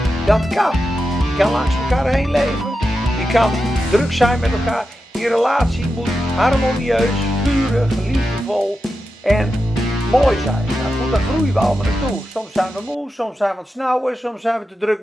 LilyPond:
<<
  \new Staff \with { instrumentName = "Lead electric guitar" } { \time 4/4 \key e \phrygian \tempo 4 = 130 r8 e''8 g''8 a''8 b''8 d'''8 b''4 | r8. d'''16 r16 d'''16 b''16 ais''16 a''16 b''16 a''16 g''16 e''16 g''16 g''8 | r1 | r1 |
r1 | r1 | r1 | }
  \new Staff \with { instrumentName = "Distorted electric guitar" } { \clef bass \time 4/4 \key e \phrygian e,8 e,8 r8 f,4 d4 c8 | e,8 e,8 g,8 r8 a,8 b,4. | e,8 e,8 e,8 f,8 r2 | e,8 e,8 f,4 a,8 e,8 g,4 |
a,8 a,8 a,8 ais,8 r2 | a,8 a,8 ais,4 d8 a,8 bis,4 | g,8 g,8 g,8 g,8 r2 | }
  \new Staff \with { instrumentName = "Distorted electric guitar" } { \clef bass \time 4/4 \key e \phrygian e,8 e,8 r8 f,4 d4 c8 | e,8 e,8 g,8 r8 a,8 b,4. | e,8 e,8 e,8 f,8 r2 | e,8 e,8 f,4 a,8 e,8 g,4 |
a,8 a,8 a,8 ais,8 r2 | a,8 a,8 ais,4 d8 a,8 bis,4 | g,8 g,8 g,8 g,8 r2 | }
  \new Staff \with { instrumentName = "Overdriven electric guitar" } { \clef bass \time 4/4 \key e \phrygian e,8 e,8 r8 f,4 d4 c8 | e,8 e,8 g,8 r8 a,8 b,4. | e,8 e,8 e,8 f,8 r2 | e,8 e,8 f,4 a,8 e,8 g,4 |
a,8 a,8 a,8 ais,8 r2 | a,8 a,8 ais,4 d8 a,8 bis,4 | g,8 g,8 g,8 g,8 r2 | }
  \new Staff \with { instrumentName = "Picked electric bass" } { \clef bass \time 4/4 \key e \phrygian e,,8 e,,8 r8 f,,4 d,4 c,8 | e,,8 e,,8 g,,8 r8 a,,8 b,,4. | e,,8 e,,8 e,,8 f,,8 r2 | e,,8 e,,8 f,,4 a,,8 e,,8 g,,4 |
a,,8 a,,8 a,,8 ais,,8 r2 | a,,8 a,,8 ais,,4 d,8 a,,8 bis,,4 | g,,8 g,,8 g,,8 g,,8 r2 | }
  \new DrumStaff \with { instrumentName = "Drums" } \drummode { \time 4/4 <cymc bd>8 bd8 <cymc sn>8 bd8 cymc16 sn16 bd8 <cymc sn>8 bd8 | <cymc bd>8 bd8 <cymc sn>4 <cymc bd>8 bd8 sn16 sn16 sn16 sn16 | <cymc bd>8 cymc8 <cymc sn>8 <cymc bd>8 cymc8 cymc8 <cymc sn>8 cymc8 | <cymc bd>8 cymc8 <cymc sn>8 cymc8 <cymc bd>8 cymc8 <cymc sn>8 cymc8 |
<cymc bd>8 cymc8 <cymc sn>8 <cymc bd>8 cymc8 cymc8 <cymc sn>8 cymc8 | <cymc bd>8 cymc8 <cymc sn>8 cymc8 <cymc bd>8 cymc8 <cymc sn>8 cymc8 | <cymc bd>8 cymc8 <cymc sn>8 <cymc bd>8 cymc8 cymc8 <cymc sn>8 cymc8 | }
>>